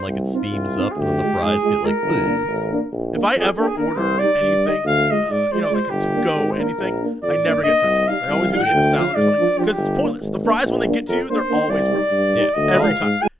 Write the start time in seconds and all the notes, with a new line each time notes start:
0.08 C2
0.33 C4 D#4 F4
0.52 C2
0.76 C4 D#4
0.91 G#4
0.96 D2
1.00 G4
1.21 G#3 F4
1.42 G#2 G#4
1.63 G#3 F4
1.82 G#3 F4 A#4
2.02 G1
2.26 A#3 D4
2.48 A1
2.72 A#3 D4
2.92 A#1
3.15 A#3 D4
3.36 F2 G#4
3.57 A#3 D4 G4
3.68 G#4
3.77 A#3 D4 A#4
3.96 C2 C5
4.19 G3 D#4 D5
4.41 G2
4.65 G3 D#4 D#5
4.84 D2 F5
5.10 G#3 F4 D#5
5.29 G#2 D5
5.52 G#3 F4 C5
5.63 D5
5.70 G#3 F4
5.75 C5
5.90 G1 G4
6.14 A#3 D4
6.34 G#1
6.52 C5
6.58 A#3 D4 A#4
6.78 A#1
7.01 A#3 D4
7.23 F2 D5
7.43 A#3 D4
7.62 A#3 D4 D#5
7.83 C2
8.07 G3 D#4 F5
8.28 C2
8.51 G3 D#4 G5
8.72 D2
8.95 F3 D4 F5
9.15 G#2 D5
9.38 F3 D4
9.57 F3 D4 G4
9.62 F4
9.70 G4
9.77 G1
10.00 A#3 D4
10.20 G#1
10.44 A#3 D4
10.64 A#1
10.88 A#3 D4
11.08 F2 A#4
11.30 A#3 D4 C5
11.49 A#3 D4
11.68 C2 D5
11.91 G3 D#4
12.11 G2
12.37 G3 D#4
12.54 D2 D#5
12.80 G#3 F4 F5
13.01 G#2
13.22 G#3 F4 G#5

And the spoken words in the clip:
like it steams up, and then the fries get like. Bleh. If I ever order anything, uh, you know, like a to go anything, I never get French fries. I always either get a salad or something because it's pointless. The fries when they get to you, they're always gross. Yeah. every always. time.